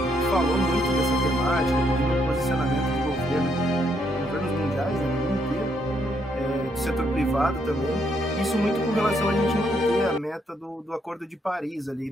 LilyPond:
<<
  \new Staff \with { instrumentName = "Violin section" } { \time 3/4 \key c \minor \tempo 4 = 69 c'''2 aes''8 r8 | g''4 ees''4 d''4 | d''4 c''4 r4 | \key ees \major ees''4. bes''8 g''4 | }
  \new Staff \with { instrumentName = "Violin section" } { \time 3/4 \key c \minor <aes' c''>8 <aes' c''>4 <aes' c''>4 <aes' c''>8 | r8 <g' c''>8 <aes' c''>8 <aes' c''>8 <g' b'>8 <g' b'>8 | <g' c''>8 <g' c''>4 <g' c''>4 <g' c''>8 | \key ees \major g'4. d''8 bes'4 | }
  \new Staff \with { instrumentName = "Viola section" } { \time 3/4 \key c \minor <c' f'>8 <c' f'>4 <c' f'>4 <c' f'>8 | r8 <c' ees'>8 <c' f'>8 <c' f'>8 <g d'>8 <g d'>8 | <g ees'>8 <g ees'>8 aes8 g8 bes8 c'8 | \key ees \major <bes g'>2. | }
  \new Staff \with { instrumentName = "Cello section" } { \clef bass \time 3/4 \key c \minor c4 c4 c4 | c4 f,4 g,4 | c4 c4 c4 | \key ees \major ees,2. | }
  \new Staff \with { instrumentName = "Double bass section" } { \clef bass \time 3/4 \key c \minor c,4 c,4 c,4 | c,4 f,,4 g,,4 | c,4 c,4 c,4 | \key ees \major ees,2. | }
>>